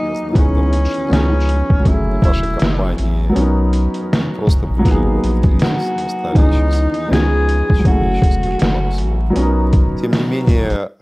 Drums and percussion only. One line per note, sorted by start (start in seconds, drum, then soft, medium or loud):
0.35 kick loud
0.35 closed hi-hat medium
0.73 closed hi-hat medium
0.94 closed hi-hat soft
1.13 snare medium
1.13 closed hi-hat medium
1.49 closed hi-hat medium
1.70 kick medium
1.85 kick medium
1.85 closed hi-hat medium
2.22 kick medium
2.22 closed hi-hat medium
2.43 closed hi-hat soft
2.60 snare loud
2.60 closed hi-hat medium
2.98 closed hi-hat medium
3.36 closed hi-hat medium
3.73 closed hi-hat medium
3.94 closed hi-hat soft
4.13 snare loud
4.13 closed hi-hat medium
4.47 kick medium
4.47 closed hi-hat medium
4.85 kick medium
4.85 closed hi-hat medium
5.24 closed hi-hat medium
5.43 kick medium
5.43 closed hi-hat soft
5.59 snare loud
5.59 closed hi-hat medium
5.98 closed hi-hat medium
6.35 kick loud
6.35 closed hi-hat medium
6.73 closed hi-hat medium
6.94 closed hi-hat soft
7.13 snare loud
7.13 closed hi-hat medium
7.49 closed hi-hat medium
7.70 kick medium
7.85 kick medium
7.85 closed hi-hat medium
8.22 kick medium
8.22 closed hi-hat medium
8.43 closed hi-hat soft
8.59 snare loud
8.59 closed hi-hat medium
8.98 closed hi-hat medium
9.36 closed hi-hat medium
9.73 kick medium
9.73 closed hi-hat medium
10.13 snare medium
10.13 closed hi-hat medium
10.47 kick medium
10.47 closed hi-hat medium
10.70 closed hi-hat soft